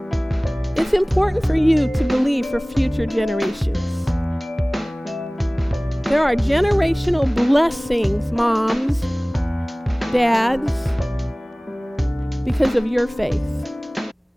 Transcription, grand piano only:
Already playing: E2 E3 G3
0.11 E4
0.45 D5
1.12 G3
1.44 D3
2.10 B3
2.41 C4
2.75 D4
3.08 E4
3.74 C4
4.07 E2
4.73 E3
5.05 G3
5.38 E4
5.73 D5
6.40 G3
6.72 D3
7.38 B3
7.69 C4
8.03 D4
8.36 E4
9.02 C4
9.34 E2
10.01 E3
10.32 G3
10.66 E4
11.00 D5
11.67 G3
11.99 D3
12.65 B3
12.96 C4
13.30 D4
13.63 E4

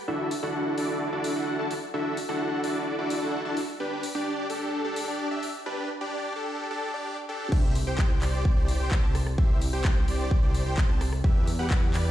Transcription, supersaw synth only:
0.08 D4 E4 F#4 A4 E5
0.43 D4 E4 F#4 A4 F#5
0.78 D4 E4 F#4 A4 D5
1.13 D4 E4 F#4 A4 D5
1.36 D4 E4 F#4 A4 F#5
1.59 D4 E4 F#4 A4 A5
1.94 D4 E4 F#4 A4 E5
2.29 D4 E4 F#4 A4 F#5
2.64 D4 E4 F#4 A4 D5
2.99 D4 E4 F#4 A4 D5
3.22 D4 E4 F#4 A4 F#5
3.45 D4 E4 F#4 A4 A5
3.80 D4 G4 B4
4.15 D4 G4 D5
4.50 D4 G4 A4
4.85 D4 G4 A4
5.08 D4 G4 D5
5.31 D4 G4 E5
5.66 D4 G4 B4
6.01 D4 G4 D5
6.36 D4 G4 A4
6.71 D4 G4 A4
6.94 D4 G4 D5
7.29 D4 G4 A4
7.52 G4 C5 E5
7.87 G4 C5 G5
8.22 G4 C5 D5
8.57 G4 C5 D5
8.80 G4 C5 G5
9.03 G4 C5 A5
9.38 G4 C5 E5
9.73 G4 C5 G5
10.08 G4 C5 D5
10.43 G4 C5 D5
10.66 G4 C5 G5
10.89 G4 C5 A5
11.24 G4 B4 E5
11.59 G4 B4 F#5
11.94 G4 B4 D5

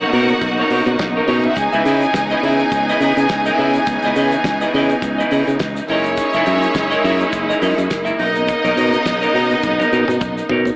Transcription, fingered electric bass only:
0.13 B2
0.42 B1
0.70 B2
0.86 B2
0.99 B1
1.28 B2
1.57 C#2
1.73 C#2
1.85 C#3
2.14 C#2
2.43 C#3
2.72 C#2
3.01 C#3
3.17 C#3
3.30 C#2
3.59 C#3
3.87 C#2
4.04 C#2
4.16 C#3
4.44 C#2
4.74 C#3
5.02 C#2
5.32 C#3
5.47 C#3
5.60 C#2
5.89 F#1
6.34 F#1
6.47 F#2
6.75 F#1
7.04 F#2
7.33 F#1
7.62 F#2
7.78 F#2
7.91 F#1
8.20 B1
8.65 B1
8.77 B2
9.06 B1
9.34 B2
9.64 B1
9.92 B2
10.09 B2
10.21 B1
10.50 B2

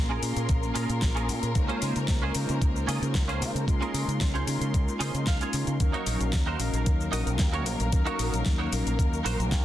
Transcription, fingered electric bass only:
Already playing: A#1
0.22 A#2
0.36 A#2
0.49 A#1
0.75 A#2
0.89 A#2
1.03 A#1
1.28 A#2
1.43 A#2
1.55 C#2
1.82 C#3
1.96 C#3
2.08 C#2
2.35 C#3
2.49 C#3
2.62 C#2
2.88 C#3
3.02 C#3
3.15 C#2
3.41 C#3
3.55 C#3
3.68 C#2
3.94 C#3
4.08 C#3
4.21 C#2
4.47 C#3
4.61 C#3
4.74 C#2
5.00 C#3
5.14 C#3
5.27 C#2
5.53 C#3
5.67 C#3
5.80 D#2
6.06 A#1
6.20 A#1
6.34 D#2
6.59 A#1
6.73 A#1
6.87 D#2
7.13 A#1
7.26 A#1
7.40 D#2
7.66 A#1
7.80 A#1
7.93 D#2
8.19 A#1
8.33 A#1
8.46 D#2
8.72 A#1
8.86 A#1
8.99 D#2
9.25 A#1
9.39 A#1
9.52 D#2

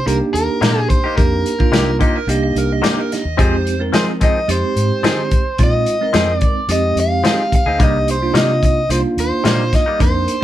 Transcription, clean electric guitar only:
0.61 C3 A#3 D#4 G4
1.04 A#3 D#4 G4
1.72 C3 A#3 D#4 G4
1.99 C3 A#3 D#4 G4
2.82 C3 A#3 D#4 G4
3.37 F3 C4 D#4 G#4
3.93 F3 C4 D#4 G#4
4.21 F3 C4 D#4 G#4
5.03 F3 C4 D#4 G#4
6.13 F3 C4 D#4 G#4
7.24 F3 C4 D#4 G#4
7.66 C4 D#4 G#4
7.79 C3 G3 A#3 D#4
8.34 C3 G3 A#3 D#4
9.44 C3 G3 A#3 D#4
9.86 G3 A#3 D#4

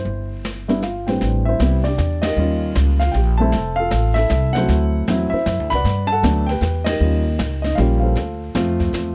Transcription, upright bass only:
0.05 G1
1.22 A1
1.60 C2
1.98 E2
2.37 D#2
2.76 C#2
3.15 A#1
3.53 F1
3.92 A1
4.30 C2
4.68 D2
5.08 E2
5.32 muted upright bass stroke
5.46 F#2
5.60 D2
5.72 C2
5.84 G2
6.23 D2
6.61 E2
7.00 D#2
7.40 C#2
7.78 A#1
8.16 D2
8.55 F2
8.93 E2

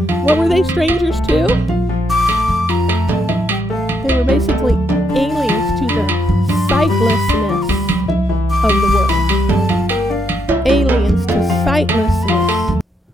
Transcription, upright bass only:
Already playing: F2
0.89 C2
1.29 B1
1.48 A#1
2.48 F2
3.08 A1
4.08 C#2
4.48 C#2
4.69 D2
5.69 F2
6.29 G2
7.28 D2
7.69 D2
7.89 C2
8.88 C2
9.49 G1
10.48 C2
11.08 F2
12.08 F2
12.68 D#2

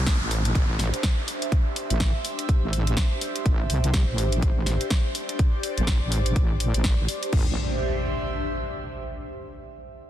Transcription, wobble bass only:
Already playing: C2
0.21 A1
0.55 A1
1.90 A1
2.63 A1
3.46 A1
3.70 C2
4.08 A1
4.42 A1
5.78 A1
6.02 A1
6.36 A1
6.74 A1
7.33 A1

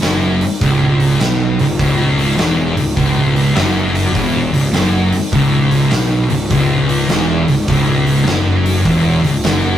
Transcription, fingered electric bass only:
0.03 F#1
0.62 C#1
1.21 B1
1.61 C#1
1.80 C#1
2.39 E1
2.78 C#1
2.97 C#1
3.57 F#1
4.15 E1
4.54 C#1
4.75 F#1
5.33 C#1
5.94 B1
6.32 C#1
6.51 C#1
7.10 E1
7.49 C#1
7.68 C#1
8.27 F#1
8.86 E1
9.24 C#1
9.44 F#1

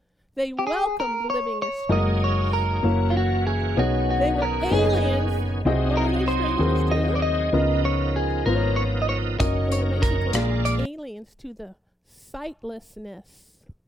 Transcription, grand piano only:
1.89 G#3 D#4 F#4 A#4
2.83 A#3 E4 F#4 C#5
3.77 B2 B3 D#4 G#4 C#5
4.71 B3 D#4 G#4 C#5
4.79 D#5
5.66 C3 C4 F#4 G#4 D#5
6.58 C4 F#4 G#4 A#4
6.66 C5
7.53 C#3 B3 F4 A#4 D#5
8.47 B3 F4 A#4 C5
8.55 C#5
9.40 C#4 F#4 A#4 D#5
10.34 A#2 A#3 F4 G#4 D5

